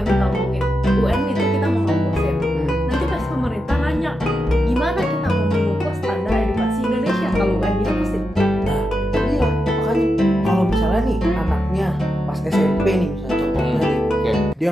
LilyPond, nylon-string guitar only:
\new Staff \with { instrumentName = "Nylon-string guitar" } { \time 4/4 \key g \major \tempo 4 = 116 << { <g b e'>4 r8 <g b e'>4 <g b e'>4 <e b ees'>8~ | <e b ees'>4. <e bes d'>4. <e bes d'>4 | <dis ais cis'>4 r8 <dis ais cis'>4 <dis ais cis'>4 <c' g' b'>8~ | <c' g' b'>4. <fis c' f'>4. <fis c' f'>4 |
<b e' a'>4. <b e' a'>4 <b e' a'>4 <g c' e'>8~ | <g c' e'>4. <fis c'>4. <fis c' ees'>4 | <b e' a'>4 r8 <b e' a'>4 <b e' a'>4 <aes d' fis'>8 | } \\ { c2 g,2 | cis2 c2 | b,2 fis,2 | a2 aes,2 |
g2 d2 | a,2 d2 | g2 d2 | } >> }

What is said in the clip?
yang kita omongin, UN itu kita mau hapusin. Hmm. Nanti pasti pemerintah nanya, gimana kita mau mengukur standar edukasi Indonesia kalau UN dihapusin? Nah, itu dia. Makanya kalau misalnya nih anaknya pas SMP nih misalnya contohnya Hmm, nih, oke dia